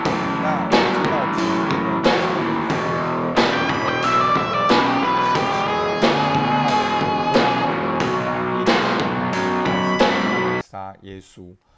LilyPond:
<<
  \new Staff \with { instrumentName = "Lead electric guitar" } { \time 4/4 \key e \mixolydian \tempo 4 = 90 r1 | r4 b''16 g''16 b''16 g''16 e''16 d''16 e''16 d''16 b'16 g'16 b'16 b'16 | g'16 g'16 gis'2. r8 | r2 r8 b''4. | }
  \new Staff \with { instrumentName = "Overdriven electric guitar" } { \clef bass \time 4/4 \key e \mixolydian <a, e>4 <a, fis>8 <a, e>8 <a, e>4 <a, fis>8 <a, e>8 | <e, b,>4 <e, cis>8 <e, b,>8 <e, b,>4 <e, cis>8 <e, b,>8 | <e, b,>4 <e, cis>8 <e, b,>8 <e, b,>4 <e, cis>8 <e, b,>8 | <b, fis>4 <b, gis>8 <b, fis>8 <b, fis>4 <b, gis>8 <b, fis>8 | }
  \new Staff \with { instrumentName = "Picked electric bass" } { \clef bass \time 4/4 \key e \mixolydian fis,8 fis,8 g,8 g,8 fis,8 fis,8 e,8 dis,8 | e,,8 e,,8 e,,8 e,,8 b,,8 b,,8 b,,8 b,,8 | cis,8 cis,8 d,8 d,8 cis,8 cis,8 b,,8 cis,8 | b,,8 b,,8 b,,8 b,,8 fis,8 fis,8 fis,8 b,,8 | }
  \new DrumStaff \with { instrumentName = "Drums" } \drummode { \time 4/4 <hho bd>4 <hho sn>8 bd8 hho8 bd8 <hho sn>4 | <hho bd>4 <hho sn>8 bd8 hho8 bd8 <hho sn>4 | <hho bd>4 <hho sn>8 bd8 hho8 bd8 <hho sn>4 | <hho bd>4 <hho sn>16 sn16 bd8 hho8 bd8 <hho sn>4 | }
>>